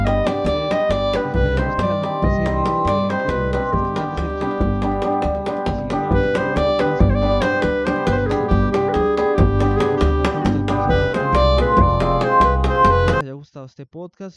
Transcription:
Already playing: upright bass G1
0.05 hammered dulcimer G3 B3 D4 G4, clarinet D#5, davul high
0.25 hammered dulcimer G3 B3 D4 G4, clarinet D5, davul high
0.45 upright bass D2, clarinet D5, davul high
0.70 hammered dulcimer G3 B3 D4 G4, clarinet D#5, davul high
0.80 davul high
0.89 upright bass G1, clarinet D5, davul high
1.13 hammered dulcimer G3 B3 D4 G4, clarinet B4, davul high
1.34 upright bass C2, clarinet B4, davul low
1.46 davul high
1.57 hammered dulcimer G3 C4 D#4 G4, clarinet C5, davul high
1.77 upright bass G2, davul high
1.82 clarinet D5
1.91 davul high
2.02 hammered dulcimer G3 C4 D#4 G4, davul high
2.22 upright bass C2, clarinet D#5, davul low
2.45 hammered dulcimer G3 C4 D#4 G4, davul high
2.65 hammered dulcimer G3 C4 D#4 G4, davul high
2.85 upright bass G2, clarinet D5, davul high
3.09 hammered dulcimer G3 C4 D#4 G4, clarinet C5, davul high
3.20 davul high
3.28 upright bass C2, clarinet B4, davul high
3.53 hammered dulcimer G3 C4 D#4 G4, clarinet B4, davul high
3.73 upright bass G1, clarinet G4, davul low
3.85 davul high
3.96 hammered dulcimer G3 B3 D4 G4, davul high
4.16 upright bass D2, davul high
4.30 davul high
4.41 hammered dulcimer G3 B3 D4 G4, davul high
4.51 davul high
4.60 upright bass G1, davul low
4.82 hammered dulcimer G3 B3 D4 G4, davul high
4.92 davul high
5.02 hammered dulcimer G3 B3 D4 G4, davul high
5.12 davul high
5.22 upright bass D2, davul high
5.35 davul high
5.46 hammered dulcimer G3 B3 D4 G4, davul high
5.57 davul high
5.66 upright bass G1, davul high, davul low
5.78 davul high
5.90 hammered dulcimer G3 B3 D4 G4, davul high
6.11 upright bass G1, clarinet B4, davul low
6.23 davul high
6.34 hammered dulcimer G3 B3 D4 G4, clarinet C5, davul high
6.56 upright bass D2, clarinet D5, davul high
6.68 davul high
6.79 hammered dulcimer G3 B3 D4 G4, clarinet B4, davul high
7.00 upright bass G1, clarinet D5, davul low
7.10 clarinet C5
7.15 clarinet D5
7.22 hammered dulcimer G3 B3 D4 G4
7.32 davul high
7.41 hammered dulcimer G3 B3 D4 G4, clarinet C5, davul high
7.61 upright bass D2, clarinet B4, davul high
7.85 hammered dulcimer G3 B3 D4 G4, clarinet C5, davul high
7.96 davul high
8.06 upright bass G1, clarinet B4, davul high
8.12 clarinet B4 C5
8.26 hammered dulcimer G3 B3, clarinet G#4
8.30 hammered dulcimer D4 G4, davul high
8.48 upright bass G1, clarinet G4, davul low
8.63 davul high
8.72 hammered dulcimer G3 B3 D4 G4, clarinet G4, davul high
8.89 clarinet G#4 B4
8.94 upright bass D2, davul high
9.06 davul high
9.16 hammered dulcimer G3 B3 D4 G4, clarinet G#4, davul high
9.35 upright bass G1, clarinet G4
9.39 davul low
9.59 hammered dulcimer G3 B3 D4 G4, davul high
9.71 davul high
9.76 hammered dulcimer G3 B3 D4, clarinet G#4
9.80 hammered dulcimer G4, davul high
9.91 davul high
9.97 upright bass D2, clarinet G4, davul high
10.25 hammered dulcimer G3 B3 D4 G4, davul high
10.35 davul high
10.45 upright bass G1, davul high
10.68 hammered dulcimer G3 B3 D4 G4, davul high
10.89 upright bass F1, clarinet B4, davul low
11.02 davul high
11.13 hammered dulcimer G#3 C4 F4 G#4, clarinet C5, davul high
11.33 upright bass C2, clarinet D5, davul high
11.46 davul high
11.56 hammered dulcimer G#3 C4 F4 G#4, davul high
11.61 clarinet B4
11.77 upright bass F1, davul low
11.81 clarinet D5
12.00 hammered dulcimer G#3 C4 F4 G#4, davul high
12.11 davul high
12.20 hammered dulcimer G#3 C4 F4 G#4, davul high
12.24 clarinet C5
12.31 davul high
12.40 upright bass C2, davul high
12.44 clarinet B4
12.64 hammered dulcimer G#3 C4 F4 G#4, davul high
12.69 clarinet C5
12.75 davul high
12.84 upright bass F1, davul high
12.90 clarinet B4
13.07 hammered dulcimer G#3 C4 F4 G#4, davul high
13.13 clarinet C5

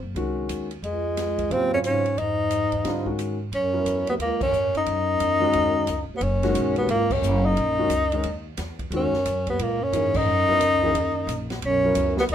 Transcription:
0.02 upright bass F#1
0.15 upright bass C2, grand piano D#3 G#3 C#4 F#4, ride
0.49 upright bass D#2, hi-hat pedal, ride
0.71 ride
0.82 bass clarinet C#2, upright bass F2, tenor saxophone G#3, ride
1.17 snare, hi-hat pedal, ride
1.38 kick, ride
1.50 bass clarinet D#2, upright bass G#2, grand piano C#3 F#3 C4 F4, tenor saxophone C4, ride
1.74 bass clarinet F2, tenor saxophone C#4
1.84 bass clarinet G#2, tenor saxophone C#4, hi-hat pedal, ride
2.06 ride
2.17 upright bass F2, bass clarinet G#2, tenor saxophone D#4, ride
2.51 hi-hat pedal, ride
2.72 upright bass E2, ride
2.84 upright bass G#2, grand piano D3 G3 C4 F4, snare, ride
3.06 grand piano D#3 G#3 C#4 F#4, kick
3.19 hi-hat pedal, ride
3.52 upright bass F#2, bass clarinet F#2, tenor saxophone C#4, ride
3.73 grand piano F#3 B3 E4 A#4
3.85 upright bass E2, hi-hat pedal, ride
4.07 bass clarinet D#2, tenor saxophone B3, ride
4.19 bass clarinet C#2, upright bass D#2, tenor saxophone A#3, ride
4.41 bass clarinet F#2, tenor saxophone C#4, muted upright bass stroke, kick, crash
4.52 upright bass G#2, hi-hat pedal
4.74 bass clarinet F#2, tenor saxophone D#4, muted upright bass stroke, ride
4.86 upright bass F#2, ride
5.20 upright bass E2, hi-hat pedal, ride
5.40 grand piano D#3 G#3 C#4 F#4
5.53 upright bass D#2, ride
5.87 upright bass C#2, hi-hat pedal, ride
6.09 muted upright bass stroke
6.14 bass clarinet D#2, tenor saxophone B3
6.21 upright bass F#1, bass clarinet F#2, tenor saxophone C#4, ride
6.43 grand piano D#3 G#3 C#4 F#4, snare, ride
6.55 upright bass A#1, hi-hat pedal, ride
6.76 bass clarinet D#2, tenor saxophone B3, ride
6.88 upright bass G#1, bass clarinet C#2, tenor saxophone A#3, ride
7.10 bass clarinet F#2, tenor saxophone C#4, kick, crash
7.22 upright bass F#1, hi-hat pedal
7.45 bass clarinet F#2, tenor saxophone D#4
7.57 upright bass A#1, ride
7.78 grand piano D#3 G#3 C#4 F#4
7.90 upright bass C#2, hi-hat pedal, ride
8.12 grand piano D#3 G#3 C#4 D#4, ride
8.23 upright bass D#2, ride
8.57 upright bass E2, snare, hi-hat pedal, ride
8.79 kick, ride
8.91 upright bass D#2, bass clarinet F#2, grand piano D#3 G#3 C#4 F#4, ride
8.96 tenor saxophone C#4
9.13 muted upright bass stroke, snare
9.25 upright bass F#2, hi-hat pedal, ride
9.47 bass clarinet D#2, tenor saxophone B3, kick, ride
9.59 bass clarinet C#2, upright bass A#2, tenor saxophone A#3, ride
9.81 bass clarinet F#2, tenor saxophone C#4
9.92 upright bass G#2, grand piano E3 A#3 D#4 G#4, hi-hat pedal, ride
10.14 bass clarinet F#2, tenor saxophone D#4, kick, crash
10.27 upright bass F#2
10.48 grand piano F#3 B3 E4 A#4, muted upright bass stroke
10.59 upright bass C#2, hi-hat pedal, ride
10.83 grand piano E3 A#3 D#4 G#4
10.93 upright bass D#2, ride
11.27 upright bass A#1, hi-hat pedal, ride
11.50 snare, ride
11.62 upright bass B1, bass clarinet F#2, tenor saxophone C#4, ride
11.84 grand piano F#3 B3 E4 A#4
11.95 upright bass C#2, hi-hat pedal, ride
12.17 bass clarinet D#2, tenor saxophone B3, snare
12.28 upright bass D#2, bass clarinet F#2, ride

